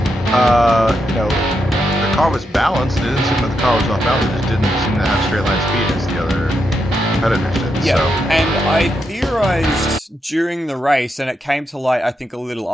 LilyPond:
<<
  \new Staff \with { instrumentName = "Distorted electric guitar" } { \clef bass \time 4/4 \key b \minor \tempo 4 = 144 <b,, fis,>8 <a, e a>8 <b,, fis,>8 <b,, fis,>8 <b,, fis,>8 <b,, fis,>8 <fis, cis fis>8 <b,, fis,>8 | <g, d g>4 <b,, fis,>8 r4 <b,, fis,>8 <b,, fis,>8 <b,, fis, b,>8 | <b,, fis,>8 <g, d g>8 <b,, fis,>8 <d, a, d>8 <b,, fis,>8 <b,, fis,>8 <b,, fis, b,>8 <b,, fis,>8 | <b,, fis, b,>8 <b,, fis,>8 <g, d g>4 <b,, fis,>8 <b,, fis,>8 <b,, fis,>8 <b,, fis,>8 |
<b,, fis,>8 <a, e a>8 <b,, fis,>8 <b,, fis,>8 <b,, fis,>8 <b,, fis,>8 <fis, cis fis>8 <b,, fis,>8 | <g, d g>4 <b,, fis,>8 r4 <b,, fis,>8 <d, a, d>4 | }
  \new Staff \with { instrumentName = "Distorted electric guitar" } { \clef bass \time 4/4 \key b \minor <b,, fis,>8 <a, e a>8 <b,, fis,>8 <b,, fis,>8 <b,, fis,>8 <b,, fis,>8 <fis, cis fis>8 <b,, fis,>8 | <g, d g>4 <b,, fis,>8 r4 <b,, fis,>8 <b,, fis,>8 <b,, fis, b,>8 | <b,, fis,>8 <g, d g>8 <b,, fis,>8 <d, a, d>8 <b,, fis,>8 <b,, fis,>8 <b,, fis, b,>8 <b,, fis,>8 | <b,, fis, b,>8 <b,, fis,>8 <g, d g>4 <b,, fis,>8 <b,, fis,>8 <b,, fis,>8 <b,, fis,>8 |
<b,, fis,>8 <a, e a>8 <b,, fis,>8 <b,, fis,>8 <b,, fis,>8 <b,, fis,>8 <fis, cis fis>8 <b,, fis,>8 | <g, d g>4 <b,, fis,>8 r4 <b,, fis,>8 <d, a, d>4 | }
  \new Staff \with { instrumentName = "Picked electric bass" } { \clef bass \time 4/4 \key b \minor b,,,8 a,,8 b,,,8 b,,,8 b,,,8 b,,,8 fis,,8 b,,,8 | g,,4 b,,,8 r4 b,,,8 b,,,8 b,,,8 | b,,,8 g,,8 b,,,8 d,,8 b,,,8 b,,,8 b,,,8 b,,,8 | b,,,8 b,,,8 g,,4 b,,,8 b,,,8 b,,,8 b,,,8 |
b,,,8 a,,8 b,,,8 b,,,8 b,,,8 b,,,8 fis,,8 b,,,8 | g,,4 b,,,8 r4 b,,,8 d,,4 | }
  \new DrumStaff \with { instrumentName = "Drums" } \drummode { \time 4/4 <bd cymr>8 cymr8 <bd cymr>8 cymr8 <bd cymr sn>8 cymr8 <bd cymr>8 cymr8 | <bd cymr>8 cymr8 <bd cymr>8 cymr8 <bd cymr sn>8 cymr8 <bd cymr>8 cymr8 | <bd cymr>8 cymr8 <bd cymr>8 cymr8 <bd cymr sn>8 cymr8 <bd sn>8 toml16 tomfh16 | <cymc bd>8 cymr8 <bd cymr>8 cymr8 <bd cymr sn>8 cymr8 <bd cymr>8 cymr8 |
<bd cymr>8 cymr8 <bd cymr>8 cymr8 <bd cymr sn>8 cymr8 <bd cymr>8 cymr8 | <bd cymr>8 cymr8 <bd cymr>8 cymr8 <bd cymr sn>8 cymr8 <bd cymr>8 cymr8 | }
>>